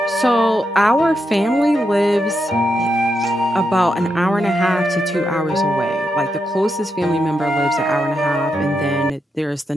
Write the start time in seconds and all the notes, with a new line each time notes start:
Already playing: G3 D5
0.05 A#4 D5 A#5
0.24 G4 A#4 D5 G5 A#5
0.62 A#4 D5 G5 A#5
0.80 A#4 D5 A#5
0.98 D#3 G4 A#4 D#5 G5 A#5
1.36 A#4 D#5 F5 G5 A#5
1.54 A#4 D#5 A#5
1.74 G4 A#4 D#5 G5 A#5
2.11 A#4 D5 D#5 G5 A#5
2.29 A#4 D#5 A#5
2.48 A#2 G4 A#4 D#5 G5 A#5
2.86 A#4 D#5 G5 A#5
3.05 A#4 D#5 A#5
3.23 G4 A#4 D#5 G5 A#5
3.61 A#4 D#5 G5 A#5
3.80 A#4 D#5 A#5
3.99 F3 A4 C5 F5
4.37 A4 C5 F5
4.55 C5 F5
4.75 A4 C5 D5 F5
5.12 A4 C5 F5
5.30 C5 F5
5.49 G3 G4 A#4 D5 G5 A#5
5.88 A#4 D5 G5 A#5
6.07 A#4 D5 A#5
6.25 G4 A#4 D5 G5 A#5
6.63 A#4 D5 G5 A#5
6.82 A#4 D5 A#5
7.01 D#3 G4 A#4 D#5 G5 A#5
7.38 A#4 D#5 F5 G5 A#5
7.58 A#4 D#5 A#5
7.77 G4 A#4 D#5 G5 A#5
8.14 A#4 D5 D#5 G5 A#5
8.33 A#4 D#5 A#5
8.52 G2 G4 A#4 D5 G5 A#5
8.89 A#4 D5 G5 A#5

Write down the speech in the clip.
So our family lives about an hour and a half to two hours away. Like the closest family member lives an hour and a half, and then there's the